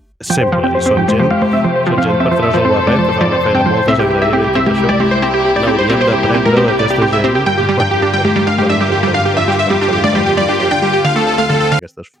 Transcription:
0.30 string section F2 C3 A3 G4, synth pluck F3, supersaw synth G5
0.41 supersaw synth C5
0.52 synth pluck F3, supersaw synth C5
0.63 synth pluck C4, supersaw synth G5
0.75 supersaw synth C5
0.86 synth pluck C4, supersaw synth C5
0.97 synth pluck F3, supersaw synth G5
1.08 supersaw synth C5, high conga
1.19 synth pluck F3, supersaw synth C5
1.31 synth pluck C4, supersaw synth F5, high conga
1.42 supersaw synth C5, high conga
1.53 synth pluck C4, supersaw synth E5
1.64 synth pluck F3, supersaw synth C5
1.75 supersaw synth C5
1.87 synth pluck F3, supersaw synth C5
1.98 synth pluck C4, supersaw synth F5
2.09 string section A4, supersaw synth C5
2.20 synth pluck C4, supersaw synth E5
2.31 synth pluck F3, supersaw synth C5
2.42 supersaw synth E5
2.54 synth pluck F3, supersaw synth C5
2.65 synth pluck C4, supersaw synth C5
2.76 supersaw synth C5
2.87 synth pluck C4, supersaw synth D5, high conga
2.98 synth pluck F3, supersaw synth C5
3.10 supersaw synth C5
3.21 synth pluck F3, supersaw synth D5
3.32 synth pluck C4, supersaw synth C5
3.43 supersaw synth C5
3.54 synth pluck C4, supersaw synth G5
3.66 synth pluck F3, supersaw synth C5
3.77 supersaw synth C5
3.88 string section C2 C3 A#3 E4, synth pluck C4, supersaw synth E5
3.99 supersaw synth G4, synth pluck G4
4.10 supersaw synth G4
4.22 synth pluck G4, supersaw synth E5
4.33 synth pluck C4, supersaw synth G4
4.44 supersaw synth G4
4.55 synth pluck C4, supersaw synth E5
4.66 supersaw synth G4, synth pluck G4, high conga
4.78 supersaw synth G4
4.89 synth pluck G4, supersaw synth D5, high conga
5.00 synth pluck C4, supersaw synth G4, high conga
5.11 supersaw synth C5
5.22 synth pluck C4, supersaw synth G4
5.34 supersaw synth G4, synth pluck G4
5.45 supersaw synth G4
5.56 synth pluck G4, supersaw synth D5
5.67 synth pluck C4, supersaw synth G4
5.78 supersaw synth C5
5.90 synth pluck C4, supersaw synth G4
6.01 synth pluck G4, supersaw synth C5
6.12 supersaw synth G4
6.23 synth pluck G4, supersaw synth G4
6.34 synth pluck C4, supersaw synth G4
6.46 supersaw synth A#4, high conga
6.57 synth pluck C4, supersaw synth G4
6.68 supersaw synth G4, synth pluck G4
6.79 supersaw synth D5
6.90 supersaw synth G4, synth pluck G4
7.02 synth pluck C4, supersaw synth G4
7.13 supersaw synth E5
7.24 synth pluck C4, supersaw synth G4
7.35 supersaw synth G4, synth pluck G4
7.46 string section G2 D3 F4, synth pluck G3, supersaw synth G5
7.57 supersaw synth G4
7.69 synth pluck G3, supersaw synth G4
7.80 synth pluck D4, supersaw synth G5
7.91 supersaw synth G4
8.02 synth pluck D4, supersaw synth G4
8.13 synth pluck G3, supersaw synth G5
8.25 supersaw synth G4, high conga
8.36 synth pluck G3, supersaw synth G4
8.47 synth pluck D4, supersaw synth F5, high conga
8.58 supersaw synth G4, high conga
8.69 synth pluck D4, supersaw synth E5
8.81 synth pluck G3, supersaw synth G4
8.92 supersaw synth G4
9.03 synth pluck G3, supersaw synth G4
9.14 synth pluck D4, supersaw synth F5
9.25 supersaw synth G4
9.37 synth pluck D4, supersaw synth E5
9.48 synth pluck G3, supersaw synth G4
9.59 supersaw synth E5
9.70 synth pluck G3, supersaw synth G4
9.81 synth pluck D4, supersaw synth G4
9.93 supersaw synth G4
10.04 synth pluck D4, supersaw synth D5, high conga
10.15 synth pluck G3, supersaw synth G4
10.26 supersaw synth G4
10.37 synth pluck G3, supersaw synth D5
10.48 synth pluck D4, supersaw synth G4
10.60 supersaw synth G4
10.71 synth pluck D4, supersaw synth G5
10.82 synth pluck G3, supersaw synth G4
10.93 supersaw synth G4
11.04 string section D2 D3 C4, synth pluck D3, supersaw synth F5
11.16 synth pluck A3, supersaw synth A4
11.27 supersaw synth A4
11.38 synth pluck A3, supersaw synth F5
11.49 synth pluck D3, supersaw synth A4
11.60 supersaw synth A4
11.72 synth pluck D3, supersaw synth F5

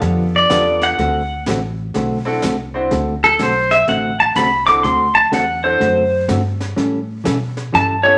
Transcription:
Already playing: upright piano B3 D4 F4 G4 A4
0.01 upright bass F2, hollow-body jazz guitar D3 F3 B3 D4 G4, brush sweep, snare
0.36 pedal steel guitar D5
0.49 upright bass E2, hollow-body jazz guitar D3 F3 B3 D4 G4, upright piano B3 D4 F4 G4 A4, snare, hi-hat pedal
0.81 pedal steel guitar F#5, snare
0.98 upright bass D2, hollow-body jazz guitar D3 A3 C4 F#4 A4, brush sweep, snare
1.46 upright bass A1, hollow-body jazz guitar D3 A3 C4 F#4 A4, snare, hi-hat pedal
1.94 upright bass B1, hollow-body jazz guitar D3 A3 C4 F#4 A4, brush sweep, snare
2.25 upright piano C4 D4 E4 F#4 A4
2.42 upright bass C2, hollow-body jazz guitar D3 A3 C4 F#4 A4, snare, hi-hat pedal
2.74 upright piano C4 D4 E4 F#4 C5
2.91 upright bass D2, hollow-body jazz guitar D3 A3 C4 F#4 A4, brush sweep, snare
3.24 pedal steel guitar A4
3.39 upright bass B1, hollow-body jazz guitar D3 A3 C4 F#4 A4, pedal steel guitar C5, snare, hi-hat pedal
3.71 pedal steel guitar E5, snare
3.87 upright bass A1, hollow-body jazz guitar D3 A3 C4 F#4 A4, pedal steel guitar F#5, brush sweep, snare
4.20 pedal steel guitar A5
4.36 upright bass C2, hollow-body jazz guitar D3 A3 C4 F#4 A4, pedal steel guitar B5, snare, hi-hat pedal
4.66 upright piano C4 D4 E4 F#4 A4, pedal steel guitar D6, snare
4.83 upright bass D2, hollow-body jazz guitar D3 A3 C4 F#4 A4, pedal steel guitar C6, brush sweep, snare
5.15 pedal steel guitar A5
5.32 upright bass E2, hollow-body jazz guitar D3 A3 C4 F#4 A4, pedal steel guitar F#5, snare, hi-hat pedal
5.63 upright piano C4 D4 E4 F#4 A4, pedal steel guitar C5
5.80 upright bass F#2, hollow-body jazz guitar D3 A3 C4 F#4 A4, brush sweep, snare
6.28 upright bass G2, hollow-body jazz guitar D3 A3 C4 F#4 A4, snare, hi-hat pedal
6.60 snare
6.76 upright bass A2, hollow-body jazz guitar E3 G3 C#4 E4 A4, brush sweep, snare
7.24 upright bass B2, hollow-body jazz guitar E3 G3 C#4 E4 A4, snare, hi-hat pedal
7.57 snare
7.72 upright bass G2, hollow-body jazz guitar E3 G3 C#4 E4 A4, pedal steel guitar A5, brush sweep, snare
8.03 upright piano B3 C#4 E4 G4 A4, pedal steel guitar C#5

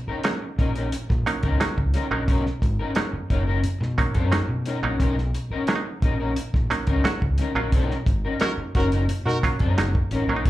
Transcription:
0.07 clean electric guitar C#4 D#4 A#4, muted fingered electric bass stroke
0.24 clav F#3 A#3 C#4 D#4, muted clean electric guitar stroke, snare, closed hi-hat
0.42 muted clean electric guitar stroke
0.58 fingered electric bass A#1, clean electric guitar C#4 D#4 A#4, kick, snare, closed hi-hat
0.75 clean electric guitar C#4 D#4 A#4, closed hi-hat
0.92 muted clean electric guitar stroke, closed hi-hat
1.10 fingered electric bass A#1, muted clean electric guitar stroke, kick, snare
1.26 clav F#3 A#3 C#4 D#4, closed hi-hat
1.43 fingered electric bass C#2, clean electric guitar C#4 D#4 A#4, kick, closed hi-hat
1.60 clav F#3 A#3 C#4 D#4, muted fingered electric bass stroke, snare, closed hi-hat
1.77 fingered electric bass C#2, muted clean electric guitar stroke, kick
1.94 clean electric guitar C#4 D#4 A#4, snare, closed hi-hat
2.11 fingered electric bass A#1, clav F#3 A#3 C#4 D#4, clean electric guitar C#4 D#4 A#4
2.28 fingered electric bass B1, clean electric guitar C#4 D#4 A#4, kick, closed hi-hat
2.46 snare
2.62 fingered electric bass G#1, muted clean electric guitar stroke, kick, closed hi-hat
2.79 clean electric guitar C#4 D#4 A#4
2.95 clav F#3 A#3 C#4 D#4, muted clean electric guitar stroke, snare, closed hi-hat
3.13 muted fingered electric bass stroke, muted clean electric guitar stroke
3.30 fingered electric bass F#1, clean electric guitar C#4 D#4 A#4, kick, closed hi-hat
3.47 clean electric guitar C#4 D#4 A#4
3.64 muted clean electric guitar stroke, muted fingered electric bass stroke, closed hi-hat
3.81 fingered electric bass B2, muted clean electric guitar stroke, snare
3.98 clav F#3 A#3 C#4 D#4, kick, closed hi-hat
4.15 fingered electric bass F#2, clean electric guitar C#4 D#4 A#4, kick, closed hi-hat
4.32 clav F#3 A#3 C#4 D#4, snare, closed hi-hat
4.49 fingered electric bass B2, muted clean electric guitar stroke
4.66 clean electric guitar C#4 D#4 A#4, snare, closed hi-hat
4.82 fingered electric bass A#1, clav F#3 A#3 C#4 D#4, clean electric guitar C#4 D#4 A#4
5.00 fingered electric bass B1, clean electric guitar C#4 D#4 A#4, kick, closed hi-hat
5.18 snare
5.34 muted clean electric guitar stroke, closed hi-hat
5.50 clean electric guitar C#4 D#4 A#4, muted fingered electric bass stroke
5.67 clav F#3 A#3 C#4 D4, muted clean electric guitar stroke, snare, closed hi-hat
5.76 clav D#4
5.85 muted clean electric guitar stroke
6.02 fingered electric bass A#1, clean electric guitar C#4 D#4 A#4, kick, closed hi-hat
6.20 clean electric guitar C#4 D#4 A#4
6.36 muted clean electric guitar stroke, closed hi-hat
6.54 fingered electric bass A#1, muted clean electric guitar stroke, kick, snare
6.70 clav F#3 A#3 C#4 D#4, closed hi-hat
6.87 fingered electric bass C#2, clean electric guitar C#4 D#4 A#4, kick, closed hi-hat
7.04 clav F#3 A#3 C#4 F#4, muted fingered electric bass stroke, muted clean electric guitar stroke, snare, closed hi-hat
7.22 fingered electric bass C#2, muted clean electric guitar stroke, kick
7.38 clean electric guitar C#4 D#4 A#4, snare, closed hi-hat
7.54 fingered electric bass A#1, clav F#3 A#3 C#4 F4, clean electric guitar D#4 A#4
7.58 clean electric guitar C#4
7.72 fingered electric bass B1, clean electric guitar C#4 D#4, kick, closed hi-hat
7.77 clean electric guitar A#4
7.91 snare
8.06 fingered electric bass G#1, muted clean electric guitar stroke, kick, closed hi-hat
8.25 clean electric guitar C#4 D#4 A#4
8.40 clav F#3 A#3 C#4 D#4, horn section D#4 F#4 A#4, muted clean electric guitar stroke, snare, closed hi-hat
8.57 muted fingered electric bass stroke, muted clean electric guitar stroke
8.75 fingered electric bass F#1, clean electric guitar C#4 D#4 A#4, horn section D#4 F#4 A#4, kick, closed hi-hat
8.92 clean electric guitar C#4 D#4 A#4, closed hi-hat
9.09 muted fingered electric bass stroke, muted clean electric guitar stroke, closed hi-hat
9.26 fingered electric bass B2, horn section D#4 F#4 A#4, muted clean electric guitar stroke, snare
9.43 clav F#3 A#3 C#4 F4, kick, closed hi-hat
9.59 fingered electric bass F#2, clean electric guitar C#4 D#4 A#4, kick, closed hi-hat
9.76 fingered electric bass F#1, clav F#3 A#3 C#4 D#4, muted clean electric guitar stroke, snare, closed hi-hat
9.95 muted clean electric guitar stroke, kick
10.11 fingered electric bass A1, clean electric guitar C#4 D#4 A#4, snare, closed hi-hat
10.28 fingered electric bass A#1, clav F#3 A#3 C#4 D4, clean electric guitar C#4 D#4 A#4
10.36 clav D#4
10.46 fingered electric bass B1, clean electric guitar C#4, kick, closed hi-hat

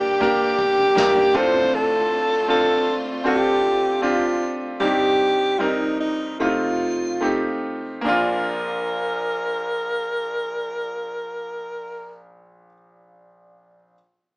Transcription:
Already playing: grand piano G2 D3 A#3 D4 G4 A#4, string section D3 G3 A#3 G4, alto saxophone G4
0.20 grand piano A#3 D4 G4 A#4, alto saxophone G4, kick, floor tom
0.59 kick
0.78 floor tom
0.95 grand piano A#3 D4 G4 A#4, snare
1.16 floor tom
1.34 grand piano A2 C4 D4 F4 A4, string section A3 C4 F4, alto saxophone C5, kick, crash
1.53 floor tom
1.75 alto saxophone A4
2.48 grand piano C4 D4 F4 A4, alto saxophone A4
3.24 grand piano C4 D4 F4 A4, alto saxophone G4
4.02 grand piano C4 D4 F4 G4, alto saxophone F4
4.80 grand piano G2 G3 C4 D#4 G4, alto saxophone G4
5.59 grand piano G3 C4 D#4 A#4, alto saxophone D#4
6.00 alto saxophone D#4
6.40 grand piano C3 A3 C4 D#4 F4, alto saxophone F4
7.21 grand piano A3 C4 D#4 G4
8.01 grand piano A#1 A#3 D4
8.06 grand piano F4, alto saxophone A#4

